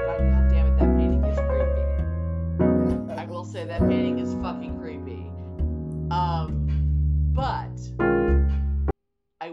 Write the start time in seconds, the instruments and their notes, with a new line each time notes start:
Already playing: upright bass A#1, grand piano A#4 C#5 E5
0.18 upright bass C2
0.80 grand piano F#3 B3 C#4 E4
1.09 upright bass C#2
1.23 grand piano D#5
1.37 grand piano C#5
1.49 grand piano C5
1.60 grand piano C#5
1.99 upright bass E2
2.59 grand piano C#3 F#3 B3 D#4
2.89 upright bass G#2
3.78 upright bass F#2, grand piano C#3 F#3 B3 D#4
4.40 muted upright bass stroke
4.68 upright bass F2
5.59 upright bass D#2
6.48 upright bass D2
7.38 upright bass B1
7.99 grand piano D#3 G#3 C#4 F4
8.28 upright bass C#2